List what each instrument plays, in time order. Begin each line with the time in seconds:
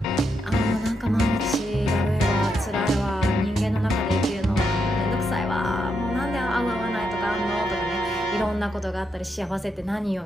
0.04 clean electric guitar F#3 C4 F4 A#4
0.18 picked electric bass C2, muted clean electric guitar stroke, snare, clap, closed hi-hat
0.39 muted clean electric guitar stroke
0.52 picked electric bass G#2, clean electric guitar F#3 C4 F4 A#4, kick, open hi-hat
0.72 muted clean electric guitar stroke
0.86 muted clean electric guitar stroke, muted picked electric bass stroke, closed hi-hat
1.06 picked electric bass G#2, muted clean electric guitar stroke
1.19 clean electric guitar F#3 C4 F4 A#4, kick, closed hi-hat
1.40 clean electric guitar F#3 C4 F4 A#4, snare
1.53 muted clean electric guitar stroke, snare, clap, closed hi-hat
1.74 picked electric bass C2
1.86 picked electric bass F1, clean electric guitar F#3 C4 F4 A#4, closed hi-hat
2.07 picked electric bass F#1, muted clean electric guitar stroke
2.20 picked electric bass G#1, clean electric guitar F#3 C4 F4 A#4, horn section F#3 F4 A#4, kick, closed hi-hat
2.42 snare
2.54 muted clean electric guitar stroke, kick, closed hi-hat
2.74 clean electric guitar F#3 C4 F4 A#4, muted picked electric bass stroke
2.88 picked electric bass C2, muted clean electric guitar stroke, snare, clap, closed hi-hat
3.08 muted clean electric guitar stroke
3.22 picked electric bass G#2, clean electric guitar F#3 C4 F4 A#4, kick, closed hi-hat
3.42 muted clean electric guitar stroke
3.56 picked electric bass G#2, muted clean electric guitar stroke, closed hi-hat
3.76 picked electric bass G#2, muted clean electric guitar stroke
3.90 clean electric guitar F#3 C4 F4 A#4, kick, closed hi-hat
4.10 picked electric bass F#2, clean electric guitar F#3 C4 F4 A#4, snare
4.23 muted clean electric guitar stroke, snare, clap, closed hi-hat
4.44 picked electric bass G#2, muted clean electric guitar stroke, kick
4.56 picked electric bass G#1, clean electric guitar F#3 C4 F4, horn section F#3 F4 A#4, kick, clap, crash
4.61 clean electric guitar A#4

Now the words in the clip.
ああもうなんか毎日だるいわ辛いわ人間の中で生きるのめんどくさいわもうなんで合う合わないとかあんの？とかねいろんなことがあったり幸せって何よ？